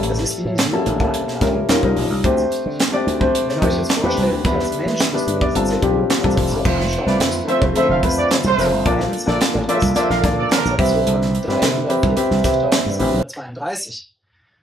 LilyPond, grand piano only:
\new Staff \with { instrumentName = "Grand piano" } { \time 4/4 \key f \lydian \tempo 4 = 109 <g bes cis' e' a'>4 r16 <g bes cis' e' a'>8 <g bes cis' e' a'>8 r16 <g bes cis' e' bes'>8 <g des' ees' f' bes'>16 <g des' ees' f' bes'>8 r16 | <a c' d' g' c''>4 r16 <a c' d' g' d''>8 <a c' d' g' c''>8 r16 <a c' d' g' c''>8 r16 <a c' d' g' b'>8 r16 | <f g b d' e' b'>4 r16 <g b d' e' b'>8 <g b d' e' d''>16 <g c' d' f' a'>8 <g c' d' f' g'>8 r16 <g c' d' f' a'>8 r16 | <a c' e' f' c''>8 r16 <a c' e' f' b'>8 r16 <a c' e' f' c''>8 <a c' e' f' c''>8 <a c' e' f' b'>8. r16 <a c' e' f' c''>8 |
<bes d' f' a' d''>8 r16 <bes d' f' a' d''>8 r16 <bes d' f' a' d''>8 <bes d' f' a' d''>8 <bes d' f' a' d''>8. r16 <c' e' g' b' e''>8~ | <c' e' g' b' e''>8 r16 <c' e' g' b' e''>8 r16 <c' e' g' b' e''>8 <c' e' g' b' e''>8 <c' e' g' b' e''>8. r16 <c' e' g' b' e''>8 | }